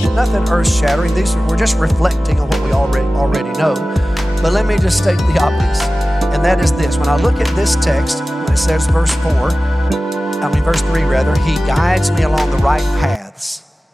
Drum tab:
HH |xxxxxx-xxxx-xxx-|xxxxxx-xxxx-xxx-|xxxxxx-xxxx-xxx-|xxxxxx-xxxxxxxo-|
CP |----x-------x---|----x-------x---|----x-------x---|----x-------x---|
SD |----------------|----------------|----------------|---------r------|
BD |o--o-----o-o-o--|---o---o-o-o----|o--o-----o-o-o--|---o---o-o-o-o--|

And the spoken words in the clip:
Nothing earth shattering. These are, we're just reflecting on what we already, already know. But let me just state the obvious, and that is this. When I look at this text, when it says verse 4, I mean, verse 3 rather, He guides me along the right paths.